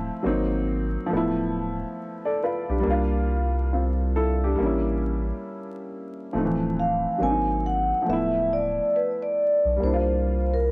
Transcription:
Already playing: upright piano F3 A3 C4 E4
0.23 sub bass G#1, upright piano F#3 A#3 C4
0.28 upright piano D#4
1.06 upright piano F3 A3
1.12 sub bass D1, upright piano B3
1.17 upright piano E4
2.25 upright piano A4 D5
2.44 upright piano F4 B4
2.69 sub bass B1, upright piano D4 G4
2.79 upright piano G3 A#3
2.86 sub bass C2, upright piano D4
2.90 upright piano F4
3.73 upright piano C4 F4
4.16 upright piano E4 A4
4.44 upright piano D4 G4
4.55 upright piano G3 A#3
4.60 sub bass A1, upright piano C#4
4.66 upright piano E4
6.33 sub bass D1, upright piano F3 A3 C4
6.38 upright piano D#4
6.45 upright piano E3
6.79 vibraphone F5
7.18 sub bass G#1, upright piano F#3 A#3 C4
7.23 upright piano D4, vibraphone G#5
7.30 upright piano D#4
7.66 vibraphone F#5
8.02 upright piano F3 A3
8.08 sub bass D1, upright piano B3, vibraphone E5
8.13 upright piano E4
8.53 vibraphone D5
8.96 vibraphone B4
9.23 vibraphone D5
9.65 sub bass B1
9.76 upright piano G3 A#3
9.82 sub bass C2, upright piano D4, vibraphone C5
9.87 upright piano E4
9.94 upright piano F4
10.54 vibraphone A#4

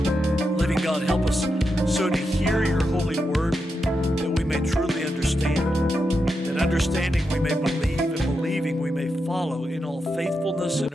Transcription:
0.05 fingered electric bass D2, tine electric piano F#3 D4 D#4, clean electric guitar C4, closed hi-hat
0.09 tine electric piano C5
0.24 closed hi-hat
0.38 clean electric guitar D4, closed hi-hat
0.59 fingered electric bass C2, closed hi-hat
0.75 muted clean electric guitar stroke, snare
0.94 closed hi-hat
1.07 fingered electric bass A#1, tine electric piano F#3 D4 D#4 D#5, clean electric guitar F#4, closed hi-hat
1.27 clean electric guitar D4, kick, closed hi-hat
1.42 clean electric guitar C4, muted fingered electric bass stroke, closed hi-hat
1.61 fingered electric bass A1, kick, snare, closed hi-hat
1.76 tine electric piano F#3 D4 D#4 C5, muted clean electric guitar stroke, closed hi-hat
1.96 clean electric guitar D4, closed hi-hat
2.12 muted clean electric guitar stroke, muted fingered electric bass stroke, snare
2.32 fingered electric bass F#1, closed hi-hat
2.44 fingered electric bass G1, tine electric piano F3 C4 E4 G#4, clean electric guitar E4, closed hi-hat
2.55 tine electric piano A4
2.65 clean electric guitar C4, closed hi-hat
2.80 clean electric guitar C4, kick, closed hi-hat
2.99 closed hi-hat
3.14 clean electric guitar D4, closed hi-hat
3.35 fingered electric bass A1, kick, closed hi-hat
3.52 snare
3.69 closed hi-hat
3.83 fingered electric bass C2, tine electric piano F3 C4 E4 A4, clean electric guitar E4, kick, closed hi-hat
4.04 closed hi-hat
4.18 muted clean electric guitar stroke, muted fingered electric bass stroke, closed hi-hat
4.36 fingered electric bass D2, kick, closed hi-hat
4.53 clean electric guitar C4, closed hi-hat
4.72 clean electric guitar E4, kick, closed hi-hat
4.89 clean electric guitar D4, snare
5.07 closed hi-hat
5.22 fingered electric bass C#2, muted clean electric guitar stroke, closed hi-hat
5.41 closed hi-hat
5.45 clean electric guitar D4
5.56 fingered electric bass D2, tine electric piano F#3 C4 E4 A#4, closed hi-hat
5.61 clean electric guitar C4
5.66 tine electric piano B4
5.75 closed hi-hat
5.90 closed hi-hat
5.94 clean electric guitar D4
6.10 fingered electric bass A1, closed hi-hat
6.27 muted clean electric guitar stroke, snare
6.45 closed hi-hat
6.59 fingered electric bass D2, tine electric piano F#3 C4 E4, clean electric guitar E4, closed hi-hat
6.64 tine electric piano B4
6.79 clean electric guitar D4, kick, closed hi-hat
6.94 fingered electric bass C2, clean electric guitar C4, closed hi-hat
7.13 fingered electric bass G1, kick, snare, closed hi-hat
7.29 tine electric piano D#3 C4 D4 B4, muted clean electric guitar stroke, closed hi-hat
7.36 tine electric piano E3
7.49 clean electric guitar D4, closed hi-hat
7.64 muted clean electric guitar stroke, muted fingered electric bass stroke, snare
7.83 fingered electric bass F1, kick, closed hi-hat
7.98 clean electric guitar E4, closed hi-hat
8.16 fingered electric bass B1, clean electric guitar C4, snare, closed hi-hat
8.31 tine electric piano E3 C4
8.35 tine electric piano D4 B4
10.06 tine electric piano G4 E5
10.26 tine electric piano D5
10.61 tine electric piano E4 C5
10.73 tine electric piano D3 A#3
10.78 tine electric piano C4 G#4

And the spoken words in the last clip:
Living God, help us so to hear your holy word that we may truly understand, and that understanding we may believe, and believing we may follow in all faithfulness and